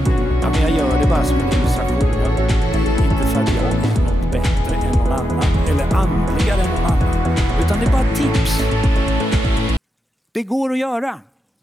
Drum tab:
HH |xx-xxxxxxxxxxxxx|xxxxxxxxxxxxxxxx|xx-xxxxxxxxxxxxx|xx-xxxxxxxxxxxxx|
CP |----x-------x---|----x-------x---|----x-------x---|----x-------x---|
SD |----------------|------------o--o|----------------|----------------|
BD |o---o---o---oo--|o---o---oo--o---|o---o---o---oo--|o---o---oo--o---|

HH |xx-xxxxxxxxxxxxx|
CP |----x-------x---|
SD |----------------|
BD |o---o---o---oo--|